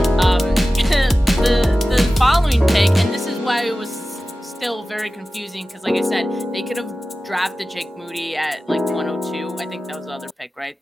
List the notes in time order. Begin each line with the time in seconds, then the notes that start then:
Already playing: E1 F#3 B3 D#4 E4 G#4
0.04 closed hi-hat, cabasa
0.21 D#1 F#3 A#3 C#4 D#4 A#4, kick, closed hi-hat
0.32 cabasa
0.40 closed hi-hat, cabasa
0.49 D#1
0.57 snare, closed hi-hat
0.67 D#1
0.75 closed hi-hat, cabasa
0.84 D#1, snare
0.93 closed hi-hat
1.02 cabasa
1.10 D#1, kick, closed hi-hat, cabasa
1.28 snare, closed hi-hat
1.37 D#1 F#3 A#3 C#4 D#4 A#4, cabasa
1.46 closed hi-hat, cabasa
1.62 F#1 G#3 D#4 E4 F#4 A#4, kick, closed hi-hat
1.73 cabasa
1.81 closed hi-hat, cabasa
1.90 F#1
1.99 snare, closed hi-hat
2.08 F#1, cabasa
2.16 kick, open hi-hat, cabasa
2.26 F#1
2.34 closed hi-hat
2.44 cabasa
2.52 C#2, closed hi-hat, cabasa
2.60 G#3 D#4 E4 F#4 C#5
2.69 G#3 D#4 E4 F#4 A#4, snare, closed hi-hat
2.79 F#2, cabasa
2.87 closed hi-hat, cabasa
2.96 snare
3.03 G#3 B3 C#4 F#4 A#4
3.14 cabasa
3.22 cabasa
3.57 cabasa
3.85 cabasa
3.93 cabasa
4.20 cabasa
4.28 cabasa
4.55 cabasa
4.64 cabasa
4.99 cabasa
5.26 cabasa
5.34 cabasa
5.61 cabasa
5.69 cabasa
5.86 G#3 B3 C#4 F#4 A#4
5.96 cabasa
6.05 cabasa
6.40 cabasa
6.67 cabasa
6.75 cabasa
7.02 cabasa
7.10 cabasa
7.37 cabasa
7.46 cabasa
7.81 cabasa
8.08 cabasa
8.16 cabasa
8.43 cabasa
8.52 cabasa
8.68 F#3 B3 D#4 E4 G#4
8.78 cabasa
8.87 cabasa
9.22 cabasa
9.49 cabasa
9.58 cabasa
9.85 cabasa
9.93 cabasa
10.20 cabasa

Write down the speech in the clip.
Um, the the following pick, and this is why it was still very confusing because, like I said, they could have drafted Jake Moody at like 102. I think that was the other pick, right?